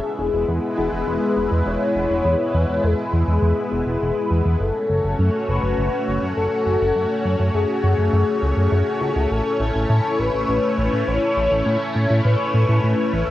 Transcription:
Already playing: analog synth pad G#3 B3 E4 B4, soft synth lead G#4
0.19 analog synth bass E1
0.34 analog synth bass E1
0.48 analog synth bass E2
0.78 analog synth bass E1, soft synth lead G#4
0.92 analog synth bass E1
1.07 analog synth bass E1
1.37 analog synth bass E1
1.51 analog synth bass E2
1.66 analog synth bass E1, soft synth lead C#5
1.95 analog synth bass E1
2.10 analog synth bass E1
2.25 analog synth bass E2
2.54 analog synth bass E2
2.69 analog synth bass E2
2.84 analog synth bass E2, soft synth lead G#4
3.13 analog synth bass E2
3.28 analog synth bass E2
3.42 analog synth bass E2
3.72 analog synth bass E1
3.87 analog synth bass E1
4.01 analog synth bass E1
4.31 analog synth bass E2
4.45 analog synth bass E2
4.60 analog synth bass F#1, analog synth pad A3 C#4 F#4 C#5, soft synth lead A4
4.90 analog synth bass F#1
5.04 analog synth bass F#1
5.19 analog synth bass F#2
5.48 analog synth bass F#1, soft synth lead B4
5.63 analog synth bass F#1
5.78 analog synth bass F#1
6.07 analog synth bass F#1
6.22 analog synth bass F#2
6.37 analog synth bass F#1, soft synth lead A4
6.66 analog synth bass F#1
6.81 analog synth bass F#1
6.95 analog synth bass F#2
7.25 analog synth bass F#2
7.40 analog synth bass F#2
7.54 analog synth bass F#2, soft synth lead G#4
7.84 analog synth bass F#2
7.98 analog synth bass F#2
8.13 analog synth bass F#2
8.42 analog synth bass C#2
8.57 analog synth bass F#2
8.72 analog synth bass F#2
9.01 analog synth bass C#2
9.16 analog synth bass C#2
9.31 analog synth bass A1, analog synth pad E4, soft synth lead A4
9.60 analog synth bass A1
9.75 analog synth bass A1
9.90 analog synth bass A2
10.19 analog synth bass A1, soft synth lead B4
10.34 analog synth bass A1
10.48 analog synth bass A1
10.78 analog synth bass A1
10.93 analog synth bass A2
11.07 analog synth bass A1, soft synth lead C#5
11.37 analog synth bass A1
11.51 analog synth bass A1
11.66 analog synth bass A2
11.95 analog synth bass A2
12.10 analog synth bass A2
12.25 analog synth bass A2, soft synth lead B4
12.54 analog synth bass A2
12.69 analog synth bass A2
12.84 analog synth bass A2
13.13 analog synth bass A1

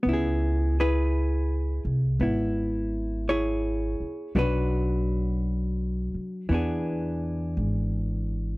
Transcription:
0.03 upright bass C#2, hollow-body jazz guitar B3
0.09 hollow-body jazz guitar E4
0.13 hollow-body jazz guitar G#4
0.80 hollow-body jazz guitar E4 G#4 B4
1.85 upright bass C2
2.20 upright bass G#1, hollow-body jazz guitar B3 E4
3.29 hollow-body jazz guitar E4 G#4 C#5
4.00 muted upright bass stroke
4.35 upright bass B1, hollow-body jazz guitar F#3 A3 D4 B4
4.40 hollow-body jazz guitar D4 F#4
6.14 muted upright bass stroke
6.49 upright bass E2, hollow-body jazz guitar E3 B3 D4
6.54 hollow-body jazz guitar G#4
7.57 upright bass G#1

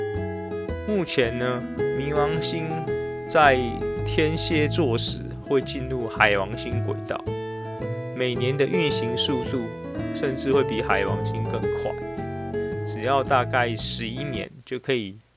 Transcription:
Already playing: steel-string acoustic guitar E2 E4 G#4, upright bass G#2
0.14 steel-string acoustic guitar E2 E4, upright bass F#2
0.51 steel-string acoustic guitar G#4
0.68 upright bass E2, steel-string acoustic guitar E2 B4
1.06 steel-string acoustic guitar E4, muted upright bass stroke
1.23 upright bass D#2, steel-string acoustic guitar E2 E4
1.61 steel-string acoustic guitar B3
1.78 upright bass C#2, steel-string acoustic guitar E2 G#4
2.16 steel-string acoustic guitar G#4
2.33 upright bass B1, steel-string acoustic guitar E2 E4
2.70 steel-string acoustic guitar G4
2.87 upright bass E1, steel-string acoustic guitar E2 G#4
3.26 steel-string acoustic guitar E4
3.42 upright bass F#1, steel-string acoustic guitar E2 G4
3.81 steel-string acoustic guitar G#4
3.96 upright bass G#1, steel-string acoustic guitar E2
4.36 steel-string acoustic guitar E4
4.52 upright bass A1, steel-string acoustic guitar E2
5.07 upright bass B1, steel-string acoustic guitar E2
5.44 steel-string acoustic guitar E4, muted upright bass stroke
5.61 upright bass C#2, steel-string acoustic guitar E2
5.99 steel-string acoustic guitar G#4, muted upright bass stroke
6.16 upright bass B1, steel-string acoustic guitar E2
6.53 steel-string acoustic guitar E4
6.71 steel-string acoustic guitar E2 F#4, upright bass G#2
7.09 muted upright bass stroke
7.26 upright bass A2, steel-string acoustic guitar A2 A4
7.65 steel-string acoustic guitar E4
7.79 steel-string acoustic guitar A2 B4, upright bass B2
8.34 steel-string acoustic guitar A2 G4, upright bass C#3
8.73 steel-string acoustic guitar A4
8.88 upright bass F#2, steel-string acoustic guitar A2 E4
9.28 steel-string acoustic guitar A4
9.42 upright bass E2, steel-string acoustic guitar A2 B4
9.84 steel-string acoustic guitar C#4
9.95 upright bass D#2, steel-string acoustic guitar D#4
9.99 steel-string acoustic guitar A2 E4
10.53 upright bass C#2, steel-string acoustic guitar A2 A4
10.90 steel-string acoustic guitar A4
11.07 upright bass A1, steel-string acoustic guitar G#2
11.45 steel-string acoustic guitar F#2 G4
11.62 upright bass E1, steel-string acoustic guitar E2 G#4
12.01 steel-string acoustic guitar E4
12.17 upright bass F#1, steel-string acoustic guitar E2 G4
12.54 steel-string acoustic guitar G#4
12.72 upright bass G#1, steel-string acoustic guitar E2
13.09 steel-string acoustic guitar E4
13.25 upright bass A1, steel-string acoustic guitar E2 E4
13.79 upright bass B1, steel-string acoustic guitar E2
14.17 steel-string acoustic guitar E4
14.34 steel-string acoustic guitar E2, upright bass F#2

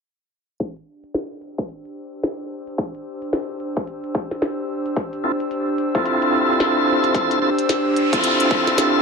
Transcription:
0.60 analog synth pad D4, kick, closed hi-hat
0.76 closed hi-hat
0.86 analog synth pad G4
1.04 closed hi-hat
1.14 snare, closed hi-hat
1.27 analog synth pad C5 E6
1.42 closed hi-hat
1.58 kick, closed hi-hat
1.69 closed hi-hat
1.85 closed hi-hat
2.23 snare, closed hi-hat
2.67 closed hi-hat
2.78 kick, closed hi-hat
2.95 closed hi-hat
3.22 closed hi-hat
3.33 snare, closed hi-hat
3.60 closed hi-hat
3.77 kick, closed hi-hat
3.87 closed hi-hat
4.04 closed hi-hat
4.15 kick
4.31 snare
4.42 snare, closed hi-hat
4.86 closed hi-hat
4.96 kick, closed hi-hat
5.13 closed hi-hat
5.24 tonewheel organ C4 E4 F4 A4
5.40 closed hi-hat
5.51 closed hi-hat
5.78 closed hi-hat
5.95 tonewheel organ C4 E4 F4 A4, kick, closed hi-hat
6.06 closed hi-hat
6.22 closed hi-hat
6.60 snare, closed hi-hat
7.04 closed hi-hat
7.15 kick, closed hi-hat, noise sweep
7.31 closed hi-hat
7.42 tonewheel organ C4 E4 F4 A4
7.59 closed hi-hat
7.69 snare, closed hi-hat
7.96 closed hi-hat
8.13 tonewheel organ C4 E4 F4 A4, kick, closed hi-hat
8.24 closed hi-hat
8.40 closed hi-hat
8.51 kick
8.67 snare
8.78 snare, closed hi-hat

